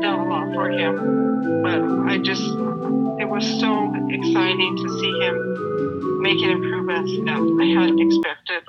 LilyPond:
<<
  \new Staff \with { instrumentName = "Pipe organ" } { \time 3/4 \key d \dorian \tempo 4 = 66 << { d''8 c''16 b'16 a'8 b'16 a'16 g'4 | r2. | r2. | } \\ { d'4 c'4 b4 | c'16 a16 b16 c'16 d'8 e'16 fis'16 g'16 a'16 b'8 | gis'8 fis'4. e'4 | } >> }
  \new Staff \with { instrumentName = "Pipe organ" } { \clef bass \time 3/4 \key d \dorian <c, c>4 <d, d>8 <a,, a,>8 <b,, b,>16 <c, c>16 <d, d>16 <e, e>16 | <d, d>4 <c, c>4 <b,, b,>4 | <gis,, gis,>16 <fis,, fis,>16 <gis,, gis,>16 <a,, a,>16 <b,, b,>8 <c, c>16 <d, d>16 <e, e>16 <fis, fis>16 <g, g>8 | }
>>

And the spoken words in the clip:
done a lot for him. But I just, it was so exciting to see him making improvements that I hadn't expected